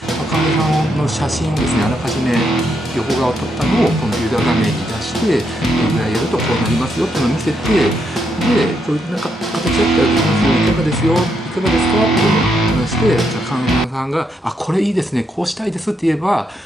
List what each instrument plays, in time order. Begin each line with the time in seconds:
0.08 picked electric bass E1, snare, ride
0.31 distorted electric guitar E2 B2 E3, ride
0.59 picked electric bass E1, snare
0.71 snare
0.83 picked electric bass E1, high tom
0.96 high tom
1.08 picked electric bass E1, mid tom
1.20 mid tom
1.33 picked electric bass E1, floor tom
1.45 floor tom
1.57 picked electric bass E1, distorted electric guitar E2, kick, ride
1.61 distorted electric guitar B2 E3
1.82 picked electric bass E1, ride
2.07 picked electric bass E1, snare, ride
2.33 distorted electric guitar E2 B2 E3, ride
2.59 picked electric bass E1, ride
2.84 picked electric bass E1, ride
3.10 picked electric bass E1, snare, ride
3.36 picked electric bass E1, ride
3.61 picked electric bass E1, distorted electric guitar E2 B2 E3, kick, ride
3.87 picked electric bass E1, ride
4.12 picked electric bass E1, snare, ride
4.38 distorted electric guitar E2 B2 E3, ride
4.63 picked electric bass E1, ride
4.88 picked electric bass E1, ride
5.13 picked electric bass E1, snare, ride
5.40 picked electric bass E1, ride
5.62 distorted electric guitar E2 B2 E3, kick, ride
5.66 picked electric bass E1
5.89 picked electric bass E1, ride
6.14 picked electric bass E1, snare, ride
6.39 distorted electric guitar E2 B2 E3, ride
6.65 picked electric bass E1, ride
6.90 picked electric bass E1, ride
7.15 picked electric bass E1, snare, ride
7.40 picked electric bass E1, ride
7.64 picked electric bass E1, distorted electric guitar E2 B2 E3, kick, ride
7.91 picked electric bass E1, ride
8.16 picked electric bass E1, snare, ride
8.41 distorted electric guitar E2 B2 E3, ride
9.16 snare
9.41 snare
9.54 snare
9.66 picked electric bass E1, distorted electric guitar E2 B2 E3, kick, crash
10.16 picked electric bass G#1, distorted electric guitar G#2 D#3 G#3, snare, crash
10.42 picked electric bass A1, distorted electric guitar A2 E3 A3, kick
10.67 kick, crash
10.91 picked electric bass E1, distorted electric guitar E2 B2
11.16 muted distorted electric guitar stroke, muted picked electric bass stroke, snare, crash
11.65 picked electric bass E1, distorted electric guitar E2 B2 E3, kick, crash
12.15 picked electric bass G#1, distorted electric guitar G#2 D#3 G#3, snare, crash
12.41 picked electric bass A1, distorted electric guitar A2 E3 A3, kick
12.68 kick, crash
12.92 picked electric bass E1, distorted electric guitar E2 B2
13.18 muted distorted electric guitar stroke, muted picked electric bass stroke, snare, crash
13.67 picked electric bass E1, distorted electric guitar E2 B2 E3, kick, crash